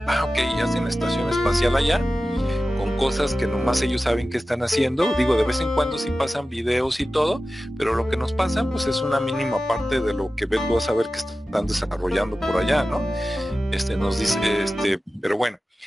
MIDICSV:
0, 0, Header, 1, 6, 480
1, 0, Start_track
1, 0, Key_signature, -1, "major"
1, 0, Tempo, 463320
1, 541, Time_signature, 4, 2, 24, 8
1, 15382, End_track
2, 0, Start_track
2, 0, Title_t, "Tenor saxophone"
2, 0, Program_c, 0, 66
2, 70, Note_on_c, 0, 62, 99
2, 386, Note_on_c, 0, 64, 114
2, 402, Note_off_c, 0, 62, 0
2, 859, Note_off_c, 0, 64, 0
2, 1044, Note_on_c, 0, 64, 99
2, 1324, Note_off_c, 0, 64, 0
2, 1360, Note_on_c, 0, 65, 111
2, 1827, Note_on_c, 0, 58, 100
2, 1842, Note_off_c, 0, 65, 0
2, 2461, Note_on_c, 0, 60, 97
2, 2476, Note_off_c, 0, 58, 0
2, 2780, Note_on_c, 0, 58, 82
2, 2795, Note_off_c, 0, 60, 0
2, 2939, Note_off_c, 0, 58, 0
2, 2962, Note_on_c, 0, 58, 81
2, 3240, Note_off_c, 0, 58, 0
2, 3279, Note_on_c, 0, 60, 79
2, 4179, Note_off_c, 0, 60, 0
2, 4886, Note_on_c, 0, 57, 80
2, 5020, Note_off_c, 0, 57, 0
2, 5194, Note_on_c, 0, 62, 95
2, 5655, Note_on_c, 0, 60, 101
2, 5670, Note_off_c, 0, 62, 0
2, 6132, Note_on_c, 0, 58, 88
2, 6147, Note_off_c, 0, 60, 0
2, 6608, Note_off_c, 0, 58, 0
2, 8224, Note_on_c, 0, 57, 83
2, 8692, Note_on_c, 0, 60, 83
2, 8707, Note_off_c, 0, 57, 0
2, 9007, Note_off_c, 0, 60, 0
2, 9021, Note_on_c, 0, 60, 94
2, 9662, Note_on_c, 0, 62, 104
2, 9677, Note_off_c, 0, 60, 0
2, 10146, Note_on_c, 0, 60, 92
2, 10161, Note_off_c, 0, 62, 0
2, 10621, Note_off_c, 0, 60, 0
2, 10945, Note_on_c, 0, 62, 97
2, 11859, Note_off_c, 0, 62, 0
2, 12544, Note_on_c, 0, 58, 88
2, 12685, Note_off_c, 0, 58, 0
2, 12866, Note_on_c, 0, 64, 96
2, 13363, Note_on_c, 0, 62, 106
2, 13378, Note_off_c, 0, 64, 0
2, 13848, Note_on_c, 0, 60, 85
2, 13863, Note_off_c, 0, 62, 0
2, 13998, Note_off_c, 0, 60, 0
2, 14502, Note_on_c, 0, 58, 89
2, 14776, Note_off_c, 0, 58, 0
2, 14819, Note_on_c, 0, 64, 96
2, 15246, Note_off_c, 0, 64, 0
2, 15308, Note_on_c, 0, 62, 98
2, 15382, Note_off_c, 0, 62, 0
2, 15382, End_track
3, 0, Start_track
3, 0, Title_t, "Vibraphone"
3, 0, Program_c, 1, 11
3, 537, Note_on_c, 1, 53, 70
3, 541, Note_on_c, 1, 60, 62
3, 541, Note_on_c, 1, 69, 70
3, 542, Note_on_c, 1, 58, 60
3, 546, Note_on_c, 1, 62, 61
3, 1268, Note_off_c, 1, 53, 0
3, 1270, Note_off_c, 1, 58, 0
3, 1270, Note_off_c, 1, 60, 0
3, 1270, Note_off_c, 1, 69, 0
3, 1273, Note_off_c, 1, 62, 0
3, 1968, Note_on_c, 1, 53, 67
3, 1969, Note_on_c, 1, 60, 59
3, 1971, Note_on_c, 1, 58, 56
3, 1971, Note_on_c, 1, 62, 60
3, 1974, Note_on_c, 1, 69, 65
3, 2450, Note_off_c, 1, 53, 0
3, 2451, Note_off_c, 1, 60, 0
3, 2452, Note_off_c, 1, 58, 0
3, 2452, Note_off_c, 1, 62, 0
3, 2453, Note_off_c, 1, 69, 0
3, 3724, Note_on_c, 1, 55, 70
3, 3727, Note_on_c, 1, 60, 74
3, 3730, Note_on_c, 1, 62, 62
3, 3731, Note_on_c, 1, 64, 62
3, 3737, Note_on_c, 1, 70, 75
3, 3873, Note_off_c, 1, 55, 0
3, 3875, Note_off_c, 1, 60, 0
3, 3876, Note_off_c, 1, 62, 0
3, 3877, Note_off_c, 1, 64, 0
3, 3880, Note_off_c, 1, 70, 0
3, 4212, Note_on_c, 1, 55, 64
3, 4212, Note_on_c, 1, 60, 59
3, 4217, Note_on_c, 1, 64, 54
3, 4220, Note_on_c, 1, 65, 58
3, 4222, Note_on_c, 1, 69, 69
3, 4357, Note_off_c, 1, 55, 0
3, 4357, Note_off_c, 1, 60, 0
3, 4359, Note_off_c, 1, 64, 0
3, 4361, Note_off_c, 1, 65, 0
3, 4362, Note_off_c, 1, 69, 0
3, 6127, Note_on_c, 1, 58, 59
3, 6128, Note_on_c, 1, 55, 66
3, 6134, Note_on_c, 1, 62, 59
3, 6138, Note_on_c, 1, 64, 72
3, 6274, Note_off_c, 1, 58, 0
3, 6275, Note_off_c, 1, 55, 0
3, 6278, Note_off_c, 1, 62, 0
3, 6280, Note_off_c, 1, 64, 0
3, 7258, Note_on_c, 1, 55, 56
3, 7259, Note_on_c, 1, 58, 47
3, 7270, Note_on_c, 1, 61, 47
3, 7273, Note_on_c, 1, 64, 57
3, 7987, Note_off_c, 1, 55, 0
3, 7987, Note_off_c, 1, 58, 0
3, 7993, Note_off_c, 1, 61, 0
3, 7994, Note_off_c, 1, 64, 0
3, 8684, Note_on_c, 1, 53, 62
3, 8686, Note_on_c, 1, 57, 54
3, 8692, Note_on_c, 1, 60, 54
3, 8694, Note_on_c, 1, 64, 68
3, 8972, Note_off_c, 1, 53, 0
3, 8973, Note_off_c, 1, 57, 0
3, 8976, Note_off_c, 1, 60, 0
3, 8977, Note_off_c, 1, 64, 0
3, 10928, Note_on_c, 1, 54, 60
3, 10928, Note_on_c, 1, 57, 62
3, 10931, Note_on_c, 1, 60, 57
3, 10937, Note_on_c, 1, 63, 66
3, 11079, Note_off_c, 1, 54, 0
3, 11079, Note_off_c, 1, 57, 0
3, 11080, Note_off_c, 1, 60, 0
3, 11084, Note_off_c, 1, 63, 0
3, 11885, Note_on_c, 1, 53, 67
3, 11890, Note_on_c, 1, 58, 59
3, 11891, Note_on_c, 1, 57, 57
3, 11894, Note_on_c, 1, 62, 76
3, 12038, Note_off_c, 1, 53, 0
3, 12041, Note_off_c, 1, 57, 0
3, 12041, Note_off_c, 1, 58, 0
3, 12043, Note_off_c, 1, 62, 0
3, 12843, Note_on_c, 1, 53, 67
3, 12846, Note_on_c, 1, 57, 63
3, 12851, Note_on_c, 1, 58, 59
3, 12851, Note_on_c, 1, 62, 69
3, 13462, Note_off_c, 1, 53, 0
3, 13464, Note_off_c, 1, 57, 0
3, 13466, Note_off_c, 1, 58, 0
3, 13466, Note_off_c, 1, 62, 0
3, 14767, Note_on_c, 1, 55, 70
3, 14778, Note_on_c, 1, 62, 63
3, 14779, Note_on_c, 1, 64, 73
3, 14780, Note_on_c, 1, 58, 60
3, 14921, Note_off_c, 1, 55, 0
3, 14927, Note_off_c, 1, 62, 0
3, 14927, Note_off_c, 1, 64, 0
3, 14928, Note_off_c, 1, 58, 0
3, 15256, Note_on_c, 1, 55, 66
3, 15266, Note_on_c, 1, 58, 65
3, 15267, Note_on_c, 1, 62, 62
3, 15271, Note_on_c, 1, 64, 72
3, 15382, Note_off_c, 1, 55, 0
3, 15382, Note_off_c, 1, 58, 0
3, 15382, Note_off_c, 1, 62, 0
3, 15382, Note_off_c, 1, 64, 0
3, 15382, End_track
4, 0, Start_track
4, 0, Title_t, "Alto saxophone"
4, 0, Program_c, 2, 65
4, 0, Note_on_c, 2, 57, 100
4, 495, Note_off_c, 2, 57, 0
4, 538, Note_on_c, 2, 58, 97
4, 2196, Note_off_c, 2, 58, 0
4, 2454, Note_on_c, 2, 55, 106
4, 3370, Note_off_c, 2, 55, 0
4, 3414, Note_on_c, 2, 55, 109
4, 4165, Note_off_c, 2, 55, 0
4, 12043, Note_on_c, 2, 53, 91
4, 13974, Note_on_c, 2, 55, 111
4, 13989, Note_off_c, 2, 53, 0
4, 15382, Note_off_c, 2, 55, 0
4, 15382, End_track
5, 0, Start_track
5, 0, Title_t, "Upright bass"
5, 0, Program_c, 3, 32
5, 0, Note_on_c, 3, 36, 87
5, 498, Note_off_c, 3, 36, 0
5, 545, Note_on_c, 3, 34, 93
5, 1458, Note_off_c, 3, 34, 0
5, 1498, Note_on_c, 3, 29, 88
5, 2248, Note_off_c, 3, 29, 0
5, 2294, Note_on_c, 3, 30, 70
5, 2445, Note_off_c, 3, 30, 0
5, 2450, Note_on_c, 3, 31, 89
5, 3368, Note_off_c, 3, 31, 0
5, 3406, Note_on_c, 3, 36, 86
5, 4326, Note_off_c, 3, 36, 0
5, 4360, Note_on_c, 3, 41, 82
5, 5118, Note_off_c, 3, 41, 0
5, 5319, Note_on_c, 3, 36, 83
5, 6078, Note_off_c, 3, 36, 0
5, 6296, Note_on_c, 3, 40, 82
5, 7047, Note_off_c, 3, 40, 0
5, 7251, Note_on_c, 3, 33, 85
5, 8171, Note_off_c, 3, 33, 0
5, 8197, Note_on_c, 3, 38, 92
5, 9124, Note_off_c, 3, 38, 0
5, 9176, Note_on_c, 3, 33, 90
5, 10095, Note_off_c, 3, 33, 0
5, 10120, Note_on_c, 3, 33, 82
5, 11048, Note_off_c, 3, 33, 0
5, 11084, Note_on_c, 3, 38, 82
5, 11846, Note_off_c, 3, 38, 0
5, 11878, Note_on_c, 3, 30, 66
5, 12039, Note_off_c, 3, 30, 0
5, 12050, Note_on_c, 3, 31, 81
5, 12809, Note_off_c, 3, 31, 0
5, 12853, Note_on_c, 3, 38, 71
5, 13008, Note_off_c, 3, 38, 0
5, 13021, Note_on_c, 3, 34, 87
5, 13941, Note_off_c, 3, 34, 0
5, 13983, Note_on_c, 3, 36, 84
5, 14736, Note_off_c, 3, 36, 0
5, 14767, Note_on_c, 3, 34, 69
5, 14926, Note_off_c, 3, 34, 0
5, 14936, Note_on_c, 3, 31, 85
5, 15382, Note_off_c, 3, 31, 0
5, 15382, End_track
6, 0, Start_track
6, 0, Title_t, "Muted upright bass strokes"
6, 5158, Note_on_c, 9, 29, 39
6, 5261, Note_off_c, 9, 29, 0
6, 6129, Note_on_c, 9, 29, 43
6, 6233, Note_off_c, 9, 29, 0
6, 7079, Note_on_c, 9, 29, 36
6, 7183, Note_off_c, 9, 29, 0
6, 15382, End_track
0, 0, End_of_file